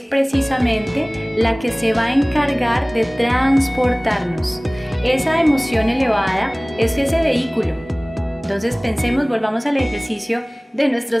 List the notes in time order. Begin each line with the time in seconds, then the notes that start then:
0.32 A1 A2 C#3 E3 A3 E4 A4 C#5 G#5, kick, closed hi-hat
0.60 A4, kick, closed hi-hat
0.73 closed hi-hat
0.87 A1, snare, closed hi-hat
1.14 G#1, closed hi-hat
1.41 A1 B4, kick, closed hi-hat
1.68 A1 C#5, closed hi-hat
1.95 A1, snare, closed hi-hat
2.21 B1 B2 D#3 F#3 B3 D#4 F#4 B4 C#5, kick, closed hi-hat
2.30 D#5
2.36 closed hi-hat
2.49 D#5, closed hi-hat
2.76 kick, closed hi-hat
2.90 closed hi-hat
3.03 B1, snare, closed hi-hat
3.30 B1 F#5, kick, closed hi-hat
3.57 B1, kick, closed hi-hat
3.84 B1, kick, closed hi-hat
4.11 B1, snare, closed hi-hat
4.38 A1, kick, closed hi-hat
4.52 closed hi-hat
4.64 B1 B2 D#3 G#3 F#4 G#4 B4 D#5, kick, closed hi-hat
4.92 B4, kick, closed hi-hat
5.06 F#5, closed hi-hat
5.19 B1, snare, closed hi-hat
5.46 A1, closed hi-hat
5.73 B1 G#5, kick, closed hi-hat
6.00 B1, closed hi-hat
6.14 G#5
6.27 B1 F#5, snare, closed hi-hat
6.54 D#2 E5, closed hi-hat
6.68 closed hi-hat
6.80 E2 E3 F#4 G#4 B4 E5, kick, closed hi-hat
7.09 kick, closed hi-hat
7.22 closed hi-hat
7.35 E2, snare, closed hi-hat
7.63 D#2, kick, closed hi-hat
7.90 E2, kick, closed hi-hat
8.17 E2 G#5, kick, closed hi-hat
8.43 E2 E5, snare, closed hi-hat
8.71 A1, mid tom, open hi-hat
8.85 closed hi-hat, floor tom
8.97 B1 D#3 F#3 B3 D#4 F#4 B4 D#5 F#5, kick, snare
9.79 B1 D#4 F#4 B4 D#5 F#5, kick, crash